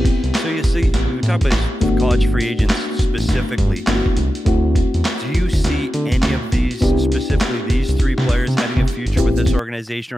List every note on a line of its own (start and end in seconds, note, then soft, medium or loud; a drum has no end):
0.00 0.11 A1 loud
0.00 1.77 B3 medium
0.00 1.78 C4 medium
0.00 1.78 E4 medium
0.00 1.78 G4 medium
0.05 kick loud
0.05 closed hi-hat medium
0.24 0.32 C2 medium
0.24 closed hi-hat soft
0.35 snare loud
0.35 clap medium
0.35 closed hi-hat medium
0.64 0.72 A1 soft
0.64 kick medium
0.64 closed hi-hat medium
0.83 0.91 A1 medium
0.83 kick medium
0.83 closed hi-hat soft
0.94 1.07 A1 medium
0.94 snare medium
0.94 closed hi-hat medium
1.23 1.37 A2 loud
1.23 closed hi-hat medium
1.41 kick medium
1.41 closed hi-hat medium
1.51 1.66 A1 loud
1.51 snare loud
1.51 clap medium
1.51 closed hi-hat medium
1.81 2.39 G1 loud
1.81 3.83 A3 medium
1.81 3.83 B3 medium
1.81 3.84 D4 medium
1.81 3.84 F#4 medium
1.81 kick medium
1.81 closed hi-hat medium
2.00 closed hi-hat medium
2.11 kick loud
2.11 closed hi-hat medium
2.41 closed hi-hat medium
2.59 2.67 G1 medium
2.59 kick medium
2.59 closed hi-hat soft
2.69 snare loud
2.69 clap medium
2.69 closed hi-hat medium
2.99 3.07 A1 medium
2.99 kick medium
2.99 closed hi-hat medium
3.18 3.26 A1 loud
3.18 closed hi-hat soft
3.29 3.42 G1 medium
3.29 kick medium
3.29 snare medium
3.29 closed hi-hat medium
3.58 3.72 G2 loud
3.58 kick medium
3.58 closed hi-hat medium
3.76 closed hi-hat medium
3.87 4.01 G1 medium
3.87 4.44 A3 medium
3.87 4.46 B3 medium
3.87 4.47 D4 soft
3.87 3.96 E4 soft
3.87 snare loud
3.87 clap medium
3.87 closed hi-hat medium
3.95 4.46 F#4 medium
4.06 kick medium
4.17 4.31 C2 loud
4.17 closed hi-hat medium
4.35 closed hi-hat medium
4.45 4.82 D2 loud
4.45 6.77 A3 medium
4.45 6.77 C4 medium
4.45 6.78 E4 medium
4.45 6.78 F#4 medium
4.45 kick loud
4.45 closed hi-hat medium
4.75 kick loud
4.75 closed hi-hat medium
4.94 5.02 E2 medium
4.94 closed hi-hat medium
5.05 snare loud
5.05 clap medium
5.05 closed hi-hat medium
5.34 5.42 D2 medium
5.34 kick medium
5.34 closed hi-hat medium
5.53 5.61 D2 medium
5.53 kick loud
5.53 closed hi-hat soft
5.64 5.78 D2 medium
5.64 snare medium
5.64 closed hi-hat medium
5.94 6.08 D3 loud
5.94 closed hi-hat medium
6.12 kick medium
6.12 closed hi-hat medium
6.22 6.37 D2 medium
6.22 snare loud
6.22 clap medium
6.22 closed hi-hat medium
6.52 6.66 B1 medium
6.52 kick medium
6.52 closed hi-hat medium
6.71 closed hi-hat medium
6.81 7.17 C2 loud
6.81 9.13 B3 medium
6.81 9.13 D4 medium
6.81 9.13 E4 medium
6.81 9.14 G4 medium
6.81 kick loud
6.81 closed hi-hat medium
7.12 closed hi-hat medium
7.30 7.38 D2 medium
7.30 kick medium
7.30 closed hi-hat medium
7.41 snare loud
7.41 clap medium
7.41 closed hi-hat medium
7.70 7.77 C2 medium
7.70 kick medium
7.70 closed hi-hat medium
7.88 7.97 C2 medium
7.88 closed hi-hat soft
7.99 kick medium
7.99 closed hi-hat medium
8.18 8.26 C3 loud
8.18 snare medium
8.29 kick medium
8.29 closed hi-hat medium
8.47 8.56 C3 loud
8.47 closed hi-hat medium
8.58 snare loud
8.58 clap medium
8.58 closed hi-hat medium
8.77 8.85 C3 medium
8.77 kick medium
8.88 closed hi-hat medium
9.06 9.19 G1 medium
9.06 closed hi-hat medium
9.16 9.53 A1 loud
9.16 9.59 B3 medium
9.16 9.59 C4 medium
9.16 9.59 E4 medium
9.16 9.59 G4 medium
9.16 kick loud
9.16 closed hi-hat medium
9.16 shaker medium
9.36 shaker medium
9.46 kick loud
9.46 closed hi-hat medium
9.46 shaker soft